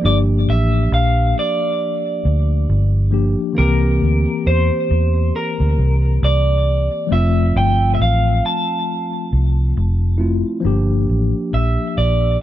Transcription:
0.00 tine electric piano F3 A#3 D4
0.04 fingered electric bass G1, tine electric piano G4, clean electric guitar D5
0.48 fingered electric bass A1, clean electric guitar E5
0.92 fingered electric bass A#1, clean electric guitar F5
1.39 clean electric guitar D5
2.25 fingered electric bass D2
2.69 fingered electric bass G1
3.11 tine electric piano F3 A#3 D4 G4
3.53 tine electric piano D#3 A#3 C4
3.58 fingered electric bass C2, tine electric piano E3 G4, clean electric guitar A#4
4.02 fingered electric bass D2
4.46 fingered electric bass E2, clean electric guitar C5
4.91 fingered electric bass E2
5.36 clean electric guitar A#4
5.60 fingered electric bass D2
5.78 fingered electric bass C2
6.23 fingered electric bass C2, clean electric guitar D5
7.07 tine electric piano F3 A3 C4
7.12 fingered electric bass F1, tine electric piano F4, clean electric guitar E5
7.56 fingered electric bass G1, clean electric guitar G5
7.95 clean electric guitar E5
8.00 fingered electric bass A1, clean electric guitar F5
8.46 clean electric guitar A5
9.33 fingered electric bass C2
9.77 fingered electric bass F1
10.18 tine electric piano A3 C4 E4 F4
10.60 tine electric piano F3 A#3
10.65 fingered electric bass G1, tine electric piano D4 G4
11.09 fingered electric bass A1
11.53 fingered electric bass A#1, clean electric guitar E5
11.98 fingered electric bass A#1, clean electric guitar D5

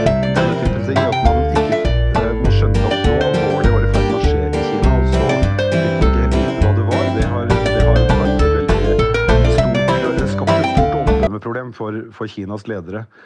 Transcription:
0.06 upright bass C2, steel-string acoustic guitar C3, resonator guitar played with a steel bar E5
0.23 resonator guitar played with a steel bar D5
0.36 steel-string acoustic guitar E3 G3 C4 E4, five-string banjo G3 C4 E4, resonator guitar played with a steel bar C5
0.52 steel-string acoustic guitar C4 E4, resonator guitar played with a steel bar A#4
0.65 upright bass G2, steel-string acoustic guitar A#2, resonator guitar played with a steel bar C5
0.82 resonator guitar played with a steel bar D5
0.96 steel-string acoustic guitar C3, five-string banjo G3 C4 E4, resonator guitar played with a steel bar E5
1.12 resonator guitar played with a steel bar G5
1.25 upright bass D2, steel-string acoustic guitar D3, resonator guitar played with a steel bar F5
1.55 steel-string acoustic guitar D3 A3 D4 F4, five-string banjo A3 D4
1.72 steel-string acoustic guitar D4 F4, resonator guitar played with a steel bar E5
1.85 upright bass A#1, steel-string acoustic guitar A#2, resonator guitar played with a steel bar D5
2.15 upright bass A1, steel-string acoustic guitar A2, five-string banjo A3 D4
2.44 upright bass G1, steel-string acoustic guitar G2
2.74 steel-string acoustic guitar G3 A#3 D4 G4
2.90 steel-string acoustic guitar D4 G4, resonator guitar played with a steel bar D5
3.04 upright bass D2, steel-string acoustic guitar D3
3.21 resonator guitar played with a steel bar C5
3.33 steel-string acoustic guitar G3 A#3 D4 G4
3.50 steel-string acoustic guitar D4 G4
3.63 upright bass G1, steel-string acoustic guitar G2, resonator guitar played with a steel bar A#4
3.93 steel-string acoustic guitar G3 A#3 D4 G4
4.09 steel-string acoustic guitar D4 G4
4.23 upright bass D2, steel-string acoustic guitar D3
4.53 steel-string acoustic guitar G3 A#3 D4 G4
4.83 upright bass C2, steel-string acoustic guitar C3
5.12 steel-string acoustic guitar E3 G3 C4 E4
5.29 steel-string acoustic guitar C4 E4, resonator guitar played with a steel bar D5
5.42 upright bass G2, steel-string acoustic guitar G2
5.59 resonator guitar played with a steel bar C5
5.72 steel-string acoustic guitar E3 G3 C4 E4
6.01 upright bass C2, steel-string acoustic guitar C3, resonator guitar played with a steel bar A4
6.31 steel-string acoustic guitar E3 G3 C4 E4
6.48 steel-string acoustic guitar C4 E4
6.60 upright bass G2, steel-string acoustic guitar G2
6.91 steel-string acoustic guitar E3 G3 C4 E4
7.07 steel-string acoustic guitar C4 E4
7.20 upright bass G1, steel-string acoustic guitar G2
7.50 upright bass A1, steel-string acoustic guitar G3 A#3 D4 G4, five-string banjo G3 D4
7.66 steel-string acoustic guitar D4 G4, resonator guitar played with a steel bar D5
7.79 upright bass A#1, steel-string acoustic guitar D3
7.96 resonator guitar played with a steel bar C5
8.09 upright bass C2, steel-string acoustic guitar G3 A#3 D4 G4, five-string banjo G3 D4
8.25 steel-string acoustic guitar D4 G4
8.39 upright bass D2, steel-string acoustic guitar D3, resonator guitar played with a steel bar A4
8.68 upright bass G1, steel-string acoustic guitar D3 A3 D4 F4, five-string banjo A3 D4
8.84 steel-string acoustic guitar D4 F4
8.98 upright bass A1, steel-string acoustic guitar A2, resonator guitar played with a steel bar A4
9.14 resonator guitar played with a steel bar A#4
9.28 upright bass A#1, steel-string acoustic guitar D3 A3 D4 F4, five-string banjo A3 D4, resonator guitar played with a steel bar C5
9.45 steel-string acoustic guitar D4 F4, resonator guitar played with a steel bar D5
9.58 upright bass C2, steel-string acoustic guitar C3, resonator guitar played with a steel bar E5
9.75 resonator guitar played with a steel bar D5
9.88 steel-string acoustic guitar E3 G3 C4 E4, five-string banjo G3 C4 E4, resonator guitar played with a steel bar C5
10.04 steel-string acoustic guitar C4 E4, resonator guitar played with a steel bar A#4
10.17 upright bass G2, steel-string acoustic guitar G2, resonator guitar played with a steel bar C5
10.34 resonator guitar played with a steel bar D5
10.47 steel-string acoustic guitar E3 G3 C4 E4, five-string banjo G3 C4 E4, resonator guitar played with a steel bar E5
10.63 steel-string acoustic guitar C4 E4, resonator guitar played with a steel bar G5
10.77 upright bass D2, steel-string acoustic guitar D3, resonator guitar played with a steel bar F5
11.06 upright bass C2, steel-string acoustic guitar D3 A3 D4 F4, five-string banjo A3 D4
11.23 resonator guitar played with a steel bar E5

